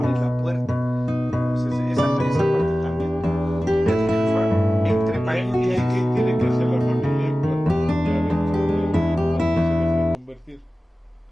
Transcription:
0.00 0.68 B2 medium
0.00 0.26 D#4 medium
0.69 1.32 B2 medium
1.08 2.57 D#4 soft
1.33 2.57 B2 medium
1.71 1.96 B4 soft
1.96 2.35 C#3 medium
1.96 2.18 D5 loud
2.20 2.61 B4 medium
2.35 2.59 D#3 medium
2.39 3.66 G4 medium
2.59 3.22 E2 medium
3.00 3.22 D4 soft
3.23 3.87 E2 medium
3.23 3.60 D4 soft
3.62 3.83 D4 soft
3.67 3.87 G4 medium
3.86 4.88 A2 medium
3.86 4.07 E4 medium
4.09 5.14 E4 loud
4.27 5.11 C#4 soft
4.51 4.89 G2 medium
4.89 5.14 A2 medium
5.14 5.76 B2 medium
5.54 7.65 F#4 medium
5.77 6.40 B2 medium
5.77 6.79 D#4 medium
6.17 7.65 A3 medium
6.41 7.03 B2 medium
6.81 7.65 D#4 medium
7.03 7.42 C#3 medium
7.43 7.68 D#3 medium
7.66 8.29 E2 medium
7.66 7.90 G4 medium
7.89 9.15 D4 medium
8.06 8.29 G#3 soft
8.30 8.92 E2 medium
8.30 8.68 G#3 soft
8.54 8.94 G4 medium
8.69 10.15 G#3 soft
8.94 9.55 E2 medium
8.94 9.15 E4 medium
9.17 9.37 G4 medium
9.40 10.15 E4 medium
9.56 10.15 E2 medium
9.56 10.15 D4 soft

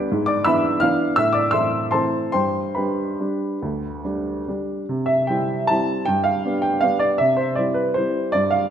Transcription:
0.00 0.11 D7 loud
0.11 0.45 G#2 medium
0.26 0.44 D5 medium
0.26 0.45 D6 medium
0.44 0.79 E3 soft
0.44 0.79 B3 soft
0.44 0.79 D4 medium
0.44 0.79 E5 medium
0.44 0.79 B5 medium
0.44 0.81 E6 medium
0.80 1.14 E3 soft
0.80 1.15 B3 soft
0.80 1.15 D4 medium
0.80 1.15 F5 medium
0.80 1.17 F6 medium
1.16 1.53 A2 medium
1.16 1.34 E5 medium
1.16 1.34 E6 loud
1.33 1.52 D5 medium
1.33 1.52 D6 medium
1.51 1.90 E3 soft
1.51 1.90 A3 soft
1.51 1.90 C4 soft
1.51 1.90 E5 medium
1.51 1.89 C6 medium
1.51 1.93 E6 medium
1.91 2.31 E3 soft
1.91 2.31 A3 soft
1.91 2.31 C4 soft
1.91 2.31 C5 medium
1.91 2.31 A5 medium
1.91 2.31 C6 medium
2.32 2.76 G2 soft
2.32 2.73 C5 medium
2.32 2.73 G5 medium
2.32 2.76 C6 medium
2.75 3.16 G3 soft
2.75 3.16 D4 soft
2.75 4.42 B4 soft
2.75 4.42 G5 soft
2.75 4.46 B5 medium
3.20 3.58 G3 soft
3.20 3.58 D4 soft
3.62 4.03 D2 soft
4.05 4.43 G3 soft
4.05 4.43 D4 soft
4.48 4.85 G3 soft
4.48 4.85 D4 soft
4.89 5.27 C3 medium
5.06 5.27 E5 medium
5.27 5.65 G3 soft
5.27 5.65 C4 soft
5.27 5.65 E4 soft
5.27 5.68 G5 medium
5.67 6.04 G3 soft
5.67 6.04 C4 soft
5.67 6.04 E4 soft
5.67 6.06 A5 medium
6.05 6.44 G2 medium
6.05 6.25 G5 medium
6.24 6.63 F5 medium
6.45 6.79 G3 soft
6.45 6.79 B3 soft
6.45 6.80 D4 soft
6.62 6.82 G5 medium
6.81 7.17 G3 soft
6.81 7.17 B3 soft
6.81 7.17 D4 soft
6.81 7.01 F5 medium
6.99 7.19 D5 medium
7.18 7.57 C3 medium
7.18 7.38 E5 medium
7.37 7.57 C5 medium
7.55 7.92 G3 soft
7.55 7.92 C4 soft
7.55 7.93 E4 soft
7.55 7.76 D5 medium
7.74 7.95 B4 medium
7.94 8.30 G3 soft
7.94 8.31 C4 soft
7.94 8.31 E4 soft
7.94 8.33 C5 medium
8.32 8.70 G2 medium
8.32 8.51 D5 medium
8.51 8.70 F5 medium

